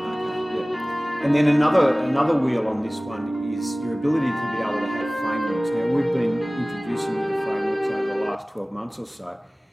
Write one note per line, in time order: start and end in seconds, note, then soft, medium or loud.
0.00 2.66 F#2 soft
0.00 0.24 G#3 soft
0.00 0.72 A#3 soft
0.00 2.66 D#4 soft
0.00 0.75 F#4 medium
0.25 1.43 G#3 soft
0.49 0.96 C#4 soft
0.73 1.19 A#3 soft
0.73 1.22 F4 soft
0.97 2.37 C#4 soft
1.20 1.66 A#3 soft
1.20 2.63 D#4 soft
1.44 2.67 G#3 soft
1.67 2.14 A#3 soft
1.91 2.32 C4 soft
2.15 2.85 A#3 soft
2.38 2.66 C#4 soft
2.62 5.51 G2 soft
2.86 3.57 A#3 soft
3.11 4.53 D4 soft
3.34 3.81 F4 soft
3.58 4.04 A#3 soft
3.82 5.23 F4 soft
4.05 7.95 A#3 soft
4.05 5.02 F4 soft
4.30 5.51 G3 soft
4.54 5.00 D4 soft
4.78 5.18 D#4 soft
5.01 5.93 D4 soft
5.01 5.49 C5 medium
5.24 6.17 F4 soft
5.48 6.93 A#1 soft
5.48 6.43 A#4 medium
5.71 6.41 C4 soft
5.94 6.93 D4 soft
6.18 6.64 F4 soft
6.41 7.12 C4 soft
6.41 6.88 G#4 soft
6.65 6.93 F4 soft
6.89 8.35 G#1 soft
6.89 8.30 G4 medium
7.13 7.84 C4 soft
7.37 8.35 D#4 soft
7.61 8.08 A#4 soft
7.85 8.35 C4 soft
8.09 8.35 A#4 soft